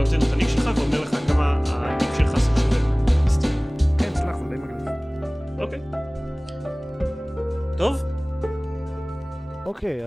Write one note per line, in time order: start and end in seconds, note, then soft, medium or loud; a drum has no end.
0.00 0.90 A1 medium
0.00 1.28 D3 medium
0.00 1.29 C4 medium
0.00 0.57 D4 loud
0.00 1.30 E4 medium
0.00 1.31 G4 loud
0.00 2.00 G4 loud
0.05 closed hi-hat soft
0.05 tabla na soft
0.21 snare medium
0.21 closed hi-hat medium
0.41 snare loud
0.41 closed hi-hat medium
0.41 tabla na medium
0.57 1.29 D4 loud
0.57 snare loud
0.57 closed hi-hat medium
0.57 tabla na medium
0.76 snare loud
0.76 closed hi-hat medium
0.76 tabla na soft
0.92 snare loud
0.92 closed hi-hat medium
1.13 snare medium
1.13 closed hi-hat medium
1.13 tabla na medium
1.28 2.33 D2 medium
1.28 1.62 D3 medium
1.28 1.62 C4 medium
1.28 2.71 D4 loud
1.28 1.63 E4 medium
1.28 1.64 G4 medium
1.28 kick loud
1.28 closed hi-hat medium
1.28 tabla na medium
1.49 tabla na soft
1.64 closed hi-hat medium
1.64 tabla ge medium
1.82 3.02 D3 medium
1.82 3.04 C4 medium
1.82 tabla na medium
1.87 3.05 E4 medium
1.87 3.06 G4 loud
2.00 4.35 G4 medium
2.00 snare loud
2.00 closed hi-hat medium
2.00 tabla na medium
2.19 kick loud
2.19 tabla na soft
2.19 tabla ge medium
2.36 3.04 A1 medium
2.36 snare loud
2.36 closed hi-hat medium
2.56 snare loud
2.56 closed hi-hat medium
2.56 tabla na medium
2.71 3.43 D4 loud
2.71 snare loud
2.71 closed hi-hat medium
2.71 tabla na medium
2.92 tabla na soft
3.07 3.39 D2 medium
3.07 snare loud
3.07 closed hi-hat medium
3.27 kick medium
3.27 tabla na medium
3.43 3.61 A1 medium
3.43 6.23 D4 loud
3.43 snare loud
3.43 closed hi-hat medium
3.43 tabla na medium
3.63 tabla na soft
3.79 3.96 D2 medium
3.79 closed hi-hat medium
3.98 snare loud
3.98 closed hi-hat medium
3.98 tabla na medium
3.98 tabla ge medium
4.12 6.97 D2 medium
4.12 9.66 D3 medium
4.12 9.66 C4 medium
4.12 9.66 D4 medium
4.12 9.66 C5 medium
4.12 4.89 F5 medium
4.12 6.97 G5 medium
4.12 9.66 E6 medium
4.18 9.66 F4 medium
4.18 9.66 G4 medium
4.87 5.20 E5 medium
5.22 5.59 D5 medium
5.58 5.94 C5 medium
5.93 6.67 E5 medium
6.65 7.02 D5 medium
7.00 9.66 D2 medium
7.00 7.08 C5 medium
7.00 9.66 A5 medium
7.37 8.04 A#4 medium
8.43 9.46 A4 medium